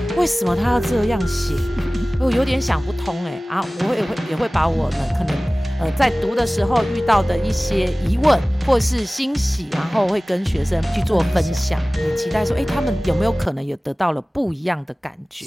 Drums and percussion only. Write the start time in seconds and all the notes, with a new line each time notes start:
0.09 snare, ride
0.46 ride
0.65 kick
0.83 snare, ride
1.03 ride
1.20 ride
1.57 kick, ride
1.78 snare
1.94 ride
2.14 kick
2.32 snare, ride
2.51 kick
2.68 kick, ride
3.06 ride
3.62 snare, open hi-hat
3.79 snare, ride
4.00 snare
4.17 snare, ride
4.38 snare
4.54 kick, ride
4.91 snare, open hi-hat
5.10 kick
5.28 snare, ride
5.47 kick
5.65 ride
5.85 snare
6.02 ride
6.39 ride
6.58 kick
6.76 snare, ride
6.95 ride
7.13 ride
7.50 kick, ride
7.71 snare
7.87 ride
8.06 kick
8.24 snare, ride
8.43 kick
8.61 snare, ride
8.80 kick
8.98 ride
9.18 ride
9.35 ride
9.54 ride
9.72 snare, ride
9.93 snare
10.09 ride
10.28 ride
10.46 kick, ride
10.83 snare, open hi-hat
11.02 kick
11.20 snare, ride
11.39 kick
11.57 ride
11.77 snare
11.94 ride
12.31 ride
12.50 kick
12.68 snare, ride
12.87 ride
13.04 ride
13.42 kick, ride